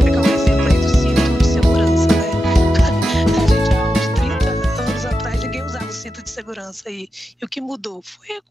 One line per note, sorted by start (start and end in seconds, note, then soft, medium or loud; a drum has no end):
0.00 0.21 E2 loud
0.00 0.19 E3 medium
0.00 0.19 G#3 medium
0.00 0.19 C#4 medium
0.00 0.65 C#4 loud
0.00 0.19 E4 medium
0.00 0.19 B4 medium
0.00 1.60 E5 medium
0.00 1.60 E6 loud
0.00 kick medium
0.00 ride medium
0.23 0.42 E3 medium
0.23 0.42 G#3 medium
0.23 0.42 C#4 medium
0.23 0.33 E4 medium
0.23 0.42 E4 medium
0.23 0.42 G#4 medium
0.23 0.34 G#4 medium
0.23 0.34 C#5 medium
0.23 snare loud
0.23 ride medium
0.23 tambourine loud
0.37 muted fingered electric bass stroke soft
0.37 snare soft
0.47 0.71 C#2 medium
0.47 0.65 E3 medium
0.47 0.65 G#3 medium
0.47 0.65 C#4 medium
0.47 0.65 E4 medium
0.47 0.65 G#4 medium
0.47 kick loud
0.47 ride medium
0.59 0.67 E4 medium
0.59 0.66 G#4 medium
0.59 0.66 C#5 medium
0.66 0.88 E3 loud
0.66 0.88 G#3 medium
0.66 0.72 C#4 medium
0.66 0.88 C#4 medium
0.66 0.88 E4 medium
0.66 0.88 F#4 loud
0.66 tambourine medium
0.70 0.90 E2 loud
0.70 1.18 B3 medium
0.70 kick loud
0.70 ride medium
0.93 1.33 C#2 medium
0.93 1.11 E3 medium
0.93 1.11 G#3 medium
0.93 1.11 C#4 medium
0.93 1.11 E4 medium
0.93 1.11 F#4 medium
0.93 kick loud
0.93 ride medium
1.07 snare soft
1.16 1.34 E3 medium
1.16 1.34 G#3 medium
1.16 1.61 B3 medium
1.16 1.34 C#4 medium
1.16 1.26 E4 medium
1.16 1.34 E4 medium
1.16 1.26 G#4 loud
1.16 1.35 B4 medium
1.16 1.26 C#5 loud
1.16 snare loud
1.16 ride medium
1.16 tambourine loud
1.40 1.60 D#2 medium
1.40 1.58 E3 medium
1.40 1.58 G#3 medium
1.40 1.58 C#4 medium
1.40 1.58 E4 medium
1.40 1.58 G#4 medium
1.40 kick loud
1.40 ride medium
1.63 2.18 E2 loud
1.63 1.81 E3 medium
1.63 1.81 G#3 medium
1.63 1.81 B3 loud
1.63 1.81 E4 medium
1.63 2.99 E4 loud
1.63 1.81 G#4 loud
1.63 3.45 B4 loud
1.63 3.45 B5 loud
1.63 kick loud
1.63 ride medium
1.63 tambourine medium
1.74 ride soft
1.86 2.04 E3 medium
1.86 2.04 G#3 medium
1.86 2.04 B3 medium
1.86 2.04 E4 medium
1.86 2.04 F#4 medium
1.86 ride medium
2.09 2.27 E3 medium
2.09 2.27 G#3 medium
2.09 2.27 B3 medium
2.09 2.19 B3 medium
2.09 2.27 E4 medium
2.09 2.19 E4 loud
2.09 2.27 G#4 medium
2.09 2.19 G#4 medium
2.09 snare loud
2.09 ride medium
2.09 tambourine loud
2.22 ride soft
2.32 2.43 G#2 medium
2.32 2.50 E3 medium
2.32 2.50 G#3 medium
2.32 2.50 B3 medium
2.32 2.50 E4 medium
2.32 2.50 G#4 loud
2.32 ride medium
2.44 2.54 F#2 medium
2.44 2.52 B3 medium
2.44 2.52 E4 medium
2.44 2.51 G#4 medium
2.55 2.85 E2 medium
2.55 2.74 E3 loud
2.55 2.73 G#3 loud
2.55 2.74 B3 loud
2.55 2.74 E4 loud
2.55 2.74 F#4 loud
2.55 kick loud
2.55 ride medium
2.55 tambourine medium
2.79 2.97 E3 medium
2.79 2.96 G#3 medium
2.79 2.97 B3 medium
2.79 2.97 E4 medium
2.79 2.97 G#4 medium
2.79 3.00 G#5 medium
2.79 kick loud
2.79 ride medium
2.90 3.00 G#2 medium
2.90 snare soft
3.02 3.20 E3 loud
3.02 3.20 G#3 medium
3.02 3.11 B3 medium
3.02 3.20 B3 medium
3.02 3.11 E4 medium
3.02 3.20 E4 medium
3.02 3.45 E4 medium
3.02 3.20 G#4 loud
3.02 3.12 G#4 medium
3.02 3.24 F#5 medium
3.02 snare medium
3.02 tambourine loud
3.14 3.23 E2 medium
3.25 3.35 G1 medium
3.25 3.43 E3 medium
3.25 3.43 G#3 medium
3.25 3.43 B3 medium
3.25 3.43 E4 medium
3.25 3.43 G#4 medium
3.25 3.47 E5 medium
3.25 snare medium
3.36 3.46 G#1 medium
3.36 snare loud
3.47 3.78 A1 loud
3.47 3.66 A3 loud
3.47 3.66 C#4 medium
3.47 3.66 E4 medium
3.47 4.14 A4 loud
3.47 3.66 A4 loud
3.47 4.15 C#5 loud
3.47 4.13 A5 loud
3.47 kick loud
3.47 closed hi-hat medium
3.47 tambourine medium
3.59 closed hi-hat medium
3.71 3.89 A3 medium
3.71 3.89 C#4 medium
3.71 3.89 E4 medium
3.71 3.89 A4 medium
3.71 kick medium
3.71 closed hi-hat medium
3.83 3.93 A1 medium
3.94 4.14 A2 loud
3.94 4.12 A3 medium
3.94 4.12 C#4 medium
3.94 4.12 E4 medium
3.94 4.04 E4 medium
3.94 4.12 A4 medium
3.94 4.04 A4 medium
3.94 4.04 C#5 medium
3.94 snare loud
3.94 closed hi-hat loud
3.94 tambourine loud
4.08 snare soft
4.13 4.36 G#4 medium
4.13 4.18 A#4 medium
4.13 4.35 G#5 medium
4.13 closed hi-hat medium
4.17 4.37 E2 medium
4.17 4.35 A3 medium
4.17 4.35 C#4 medium
4.17 4.35 E4 medium
4.17 4.35 A4 medium
4.17 4.34 B4 medium
4.17 kick medium
4.30 4.37 E4 medium
4.30 4.37 A4 medium
4.30 4.37 C#5 medium
4.35 4.41 C5 medium
4.39 4.61 A1 medium
4.39 4.58 A3 loud
4.39 4.58 C#4 medium
4.39 4.59 E4 medium
4.39 4.59 F#4 medium
4.39 4.59 A4 loud
4.39 4.77 C#5 loud
4.39 4.59 F#5 loud
4.39 kick medium
4.39 closed hi-hat medium
4.39 tambourine medium
4.63 4.84 A1 medium
4.63 4.81 A3 medium
4.63 4.82 C#4 medium
4.63 4.82 E4 medium
4.63 4.82 A4 medium
4.63 4.82 E5 loud
4.63 kick medium
4.63 closed hi-hat medium
4.76 5.12 D5 medium
4.76 closed hi-hat medium
4.87 5.06 G1 medium
4.87 5.05 A3 medium
4.87 5.05 C#4 medium
4.87 4.96 E4 medium
4.87 5.05 E4 medium
4.87 5.20 A4 loud
4.87 5.05 A4 medium
4.87 4.97 A4 medium
4.87 4.97 C#5 medium
4.87 5.20 A5 loud
4.87 snare loud
4.87 closed hi-hat medium
4.87 tambourine loud
5.10 5.30 G#1 medium
5.10 5.28 A3 medium
5.10 5.28 C#4 medium
5.10 5.28 E4 medium
5.10 5.28 A4 medium
5.10 6.69 E5 loud
5.10 kick medium
5.10 closed hi-hat medium
5.34 5.53 A1 loud
5.34 5.51 A3 loud
5.34 5.51 C#4 medium
5.34 5.51 E4 medium
5.34 5.51 G#4 loud
5.34 kick loud
5.34 closed hi-hat medium
5.34 tambourine medium
5.57 5.76 E2 medium
5.57 5.75 A3 medium
5.57 5.75 C#4 medium
5.57 5.75 E4 medium
5.57 closed hi-hat medium
5.80 6.00 A2 loud
5.80 5.98 A3 medium
5.80 5.98 C#4 medium
5.80 5.98 E4 medium
5.80 5.89 E4 medium
5.80 5.98 A4 loud
5.80 5.89 A4 medium
5.80 5.90 C#5 medium
5.80 snare loud
5.80 closed hi-hat loud
5.80 tambourine medium
5.93 snare soft
6.02 6.23 E2 medium
6.02 6.21 A3 medium
6.02 6.21 C#4 medium
6.02 6.21 E4 medium
6.02 6.21 A4 loud
6.02 closed hi-hat medium
6.15 6.22 E4 medium
6.15 6.22 A4 medium
6.15 6.22 C#5 medium
6.26 6.46 C#2 medium
6.26 6.44 A3 loud
6.26 6.44 C#4 loud
6.26 6.44 E4 loud
6.26 6.44 A4 loud
6.26 kick medium
6.26 snare medium
6.26 tambourine medium
6.39 snare medium
6.49 6.69 A1 medium
6.49 6.67 A3 medium
6.49 6.67 C#4 medium
6.49 6.67 E4 medium
6.49 6.67 A4 medium
6.49 6.71 G#5 medium
6.49 snare medium
6.62 snare medium
6.72 6.95 F#1 medium
6.72 6.90 A3 medium
6.72 6.90 C#4 medium
6.72 6.82 E4 medium
6.72 6.90 E4 medium
6.72 6.82 A4 medium
6.72 6.90 A4 loud
6.72 6.82 C#5 medium
6.72 6.94 F#5 medium
6.72 snare medium
6.72 tambourine loud
6.85 snare medium
6.95 7.15 G#1 medium
6.95 7.13 A3 medium
6.95 7.13 C#4 medium
6.95 7.13 E4 medium
6.95 7.13 A4 medium
6.95 7.17 E5 medium
6.95 snare loud
7.09 snare medium